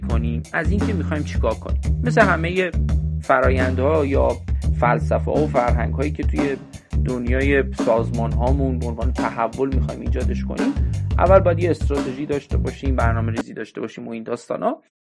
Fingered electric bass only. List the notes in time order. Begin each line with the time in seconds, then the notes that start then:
0.11 D#2
0.66 F2
1.86 D#2
2.05 D#3
2.21 D#2
2.74 D2
2.90 D#2
3.45 F2
4.65 D#2
4.84 D#3
5.00 D#2
5.34 D2
5.69 D#2
6.24 muted fingered electric bass stroke
6.74 muted fingered electric bass stroke
6.94 D2
7.44 C2
7.98 A#1
8.14 D2
8.48 D#2
9.03 muted fingered electric bass stroke
9.53 muted fingered electric bass stroke
9.73 D2
10.23 C2
10.77 A#1
10.92 G1
11.27 G#1
11.82 muted fingered electric bass stroke
12.32 muted fingered electric bass stroke
12.52 A#1
12.86 muted fingered electric bass stroke
13.02 G#1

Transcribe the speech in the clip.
کنیم از اینکه می‌خوایم چیکار کنیم. مثل همه فرایندها یا فلسفه و فرهنگ هایی که توی دنیای سازمان هامون به عنوان تحول می‌خوایم ایجادش کنیم اول باید یه استراتژی داشته باشیم برنامه ریزی داشته باشیم و این داستان ها